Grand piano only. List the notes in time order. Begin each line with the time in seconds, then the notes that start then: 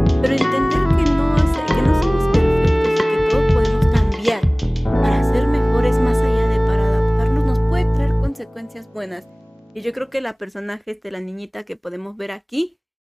Already playing: A2 E3 B3 C#4 F#4 G#4
1.68 F3 G#3 D#4 G4
1.72 A4
1.79 A#4
2.31 E3 D4
2.35 F#4 G4
2.40 A4
4.85 A2 E3
4.92 B3 C#4
4.99 F#4 G#5